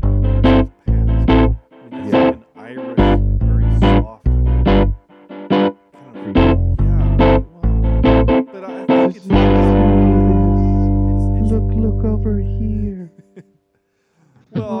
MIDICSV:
0, 0, Header, 1, 3, 480
1, 0, Start_track
1, 0, Tempo, 845189
1, 1451, Time_signature, 4, 2, 24, 8
1, 8251, End_track
2, 0, Start_track
2, 0, Title_t, "Clean electric guitar"
2, 0, Program_c, 0, 27
2, 250, Note_on_c, 0, 60, 86
2, 252, Note_on_c, 0, 64, 88
2, 255, Note_on_c, 0, 69, 80
2, 258, Note_on_c, 0, 72, 91
2, 332, Note_off_c, 0, 60, 0
2, 333, Note_off_c, 0, 64, 0
2, 335, Note_off_c, 0, 69, 0
2, 336, Note_off_c, 0, 72, 0
2, 728, Note_on_c, 0, 60, 85
2, 731, Note_on_c, 0, 64, 82
2, 734, Note_on_c, 0, 69, 86
2, 738, Note_on_c, 0, 72, 82
2, 811, Note_off_c, 0, 60, 0
2, 813, Note_off_c, 0, 64, 0
2, 814, Note_off_c, 0, 69, 0
2, 816, Note_off_c, 0, 72, 0
2, 1208, Note_on_c, 0, 60, 81
2, 1213, Note_on_c, 0, 64, 87
2, 1216, Note_on_c, 0, 69, 78
2, 1217, Note_on_c, 0, 72, 91
2, 1291, Note_off_c, 0, 60, 0
2, 1294, Note_off_c, 0, 64, 0
2, 1295, Note_off_c, 0, 69, 0
2, 1296, Note_off_c, 0, 72, 0
2, 1689, Note_on_c, 0, 55, 74
2, 1693, Note_on_c, 0, 62, 82
2, 1697, Note_on_c, 0, 65, 89
2, 1699, Note_on_c, 0, 71, 84
2, 1772, Note_off_c, 0, 55, 0
2, 1774, Note_off_c, 0, 62, 0
2, 1775, Note_off_c, 0, 65, 0
2, 1777, Note_off_c, 0, 71, 0
2, 2169, Note_on_c, 0, 55, 79
2, 2172, Note_on_c, 0, 62, 86
2, 2175, Note_on_c, 0, 65, 85
2, 2178, Note_on_c, 0, 71, 80
2, 2252, Note_off_c, 0, 55, 0
2, 2253, Note_off_c, 0, 62, 0
2, 2255, Note_off_c, 0, 65, 0
2, 2256, Note_off_c, 0, 71, 0
2, 2646, Note_on_c, 0, 55, 84
2, 2650, Note_on_c, 0, 62, 82
2, 2654, Note_on_c, 0, 65, 81
2, 2656, Note_on_c, 0, 71, 91
2, 2730, Note_off_c, 0, 55, 0
2, 2732, Note_off_c, 0, 62, 0
2, 2734, Note_off_c, 0, 65, 0
2, 2736, Note_off_c, 0, 71, 0
2, 3126, Note_on_c, 0, 55, 73
2, 3132, Note_on_c, 0, 62, 75
2, 3134, Note_on_c, 0, 65, 80
2, 3136, Note_on_c, 0, 71, 96
2, 3211, Note_off_c, 0, 55, 0
2, 3213, Note_off_c, 0, 62, 0
2, 3214, Note_off_c, 0, 65, 0
2, 3216, Note_off_c, 0, 71, 0
2, 3608, Note_on_c, 0, 60, 79
2, 3610, Note_on_c, 0, 64, 88
2, 3615, Note_on_c, 0, 69, 83
2, 3617, Note_on_c, 0, 72, 93
2, 3691, Note_off_c, 0, 60, 0
2, 3693, Note_off_c, 0, 64, 0
2, 3695, Note_off_c, 0, 69, 0
2, 3696, Note_off_c, 0, 72, 0
2, 4084, Note_on_c, 0, 60, 82
2, 4087, Note_on_c, 0, 64, 91
2, 4091, Note_on_c, 0, 69, 98
2, 4094, Note_on_c, 0, 72, 99
2, 4170, Note_off_c, 0, 60, 0
2, 4171, Note_off_c, 0, 64, 0
2, 4173, Note_off_c, 0, 69, 0
2, 4175, Note_off_c, 0, 72, 0
2, 4565, Note_on_c, 0, 60, 78
2, 4569, Note_on_c, 0, 64, 85
2, 4573, Note_on_c, 0, 69, 84
2, 4576, Note_on_c, 0, 72, 85
2, 4650, Note_off_c, 0, 60, 0
2, 4652, Note_off_c, 0, 64, 0
2, 4654, Note_off_c, 0, 69, 0
2, 4656, Note_off_c, 0, 72, 0
2, 4703, Note_on_c, 0, 72, 62
2, 4707, Note_on_c, 0, 69, 58
2, 4709, Note_on_c, 0, 64, 53
2, 4714, Note_on_c, 0, 60, 51
2, 4755, Note_off_c, 0, 72, 0
2, 4757, Note_off_c, 0, 69, 0
2, 4758, Note_off_c, 0, 64, 0
2, 4760, Note_off_c, 0, 60, 0
2, 5047, Note_on_c, 0, 60, 72
2, 5051, Note_on_c, 0, 64, 75
2, 5055, Note_on_c, 0, 69, 86
2, 5058, Note_on_c, 0, 72, 84
2, 5131, Note_off_c, 0, 60, 0
2, 5133, Note_off_c, 0, 64, 0
2, 5135, Note_off_c, 0, 69, 0
2, 5137, Note_off_c, 0, 72, 0
2, 5283, Note_on_c, 0, 55, 78
2, 5295, Note_on_c, 0, 62, 82
2, 5304, Note_on_c, 0, 65, 83
2, 5314, Note_on_c, 0, 71, 96
2, 7303, Note_off_c, 0, 55, 0
2, 7314, Note_off_c, 0, 62, 0
2, 7323, Note_off_c, 0, 65, 0
2, 7333, Note_off_c, 0, 71, 0
2, 8251, End_track
3, 0, Start_track
3, 0, Title_t, "Fingered electric bass"
3, 0, Program_c, 1, 33
3, 17, Note_on_c, 1, 31, 92
3, 341, Note_off_c, 1, 31, 0
3, 497, Note_on_c, 1, 33, 90
3, 704, Note_off_c, 1, 33, 0
3, 736, Note_on_c, 1, 33, 85
3, 851, Note_off_c, 1, 33, 0
3, 1697, Note_on_c, 1, 31, 94
3, 1904, Note_off_c, 1, 31, 0
3, 1936, Note_on_c, 1, 33, 85
3, 2261, Note_off_c, 1, 33, 0
3, 2417, Note_on_c, 1, 35, 95
3, 2624, Note_off_c, 1, 35, 0
3, 2657, Note_on_c, 1, 31, 83
3, 2772, Note_off_c, 1, 31, 0
3, 3618, Note_on_c, 1, 29, 95
3, 3824, Note_off_c, 1, 29, 0
3, 3855, Note_on_c, 1, 31, 97
3, 4180, Note_off_c, 1, 31, 0
3, 4335, Note_on_c, 1, 33, 89
3, 4543, Note_off_c, 1, 33, 0
3, 4580, Note_on_c, 1, 33, 85
3, 4694, Note_off_c, 1, 33, 0
3, 5299, Note_on_c, 1, 31, 91
3, 7296, Note_off_c, 1, 31, 0
3, 8251, End_track
0, 0, End_of_file